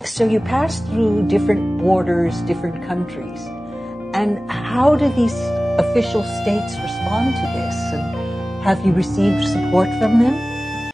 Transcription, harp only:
0.16 A#1
0.42 F2
0.65 A3
0.88 D4
1.10 F4
1.33 D5
1.56 A4
1.79 F4
2.02 A3
2.26 A#1
2.49 A#2
2.73 C4
2.97 D#4
3.21 F4
3.46 D5
3.72 C5
4.00 F4
4.28 C4
4.53 A#1
4.78 F2
5.05 A#3
5.32 F4
5.56 G4
5.82 D5
6.05 A#4
6.29 G4
6.54 A#3
6.76 A#1
7.00 F2
7.24 A#3
7.47 F4
7.70 G4
7.93 D#5
8.16 A#4
8.39 G4
8.62 A#3
8.86 D2
9.09 A2
9.32 A3
9.55 F#4
9.79 B4
10.03 D5
10.27 A4
10.50 B4
10.73 A3

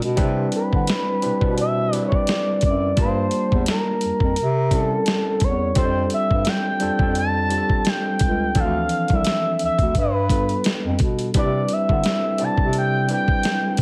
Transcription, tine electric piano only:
Already playing: G#3 C4 D4 F4 A#4
0.16 G3 C4 D4 E4 B4
1.22 G3 C4 D4 E4 B4
1.40 G3 D4 E4 B4 C5
1.92 G3 C4 D4 E4 B4
2.96 G3 A3 D4 F4 A5
3.03 A#3
4.71 G3 C4 C#4 E4 A#4
5.75 G3 C4 D4 F4 A4
6.80 G3 C4 D4 F4 A4
7.00 G3 C4 D4 F4 A4
7.49 G3 C4 D4 F4 G4
7.58 A4
8.55 E3 F3 C4 D4 A4
10.29 G3 B3 D4 F4 A4
11.34 G3 C4 D4 E4 B4
11.89 G3 C4 D4 E4 A4
12.39 G3 C4 D4 E4 D5
13.09 G3 C4 D4 E4 B4

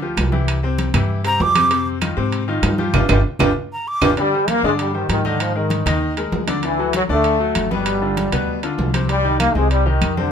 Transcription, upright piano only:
0.02 F3 F4 G4
0.32 E3 E4 G4
0.63 C3 C4 C5
0.94 E3 E4 G4
1.24 C3 C4 C5
1.55 C3 C4 C5
1.71 C3 C4 C5
2.02 D#3 D#4 F4
2.17 C3 C4 C5
2.48 D#3 D#4 F4
2.79 F3 F4 G4
2.94 D4 F4 G4
3.09 D4 F4 G4
3.40 D4 F4 G4
4.02 D4 F4 G4
4.17 D3 D4 D5
4.34 G3 G4 C5
4.64 D3 D4 D5
4.94 G3 G4 C5
5.25 D#3 D#4 D#5
5.55 G#3 G#4 A#4
5.86 D#3 D#4 D#5
6.17 G#3 G#4 A#4
6.47 D3 D4 D5
6.64 D3 D4 D5
6.79 F#3 F#4 A4
7.09 D3 D4 D5
7.40 F#3 F#4 A4
7.71 B2 B3 B4
8.02 D3 D4 F4
8.32 B2 B3 B4
8.63 D3 D4 F4
8.94 C3 C4 C5
9.08 C3 C4 C5
9.24 D#3 D#4 G4
9.56 C3 C4 C5
9.86 D#3 D#4 G4
10.17 C3 C4 C5

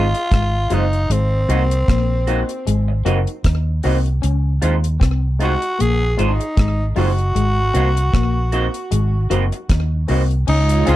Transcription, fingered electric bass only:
Already playing: G#1
0.32 G#1
0.71 F#1
1.10 G#1
1.49 C2
1.89 A#1
2.67 G#1
3.06 F#1
3.45 D#2
3.85 C2
4.24 C#2
4.63 D#2
5.01 C2
5.81 A#1
6.19 G#1
6.58 G#1
6.97 F#1
7.35 G#1
7.75 C2
8.14 A#1
8.92 G#1
9.30 F#1
9.70 D#2
10.10 C2
10.48 C#2
10.88 C#2

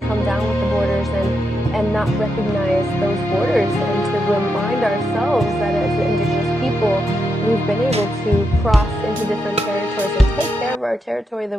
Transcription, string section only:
Already playing: D#2 C3 G#3 A#3 D#4
2.07 C#3 F3 F4
5.41 D#3 G3 A#3 F4
8.73 G#4 A#4 D#5 A#5

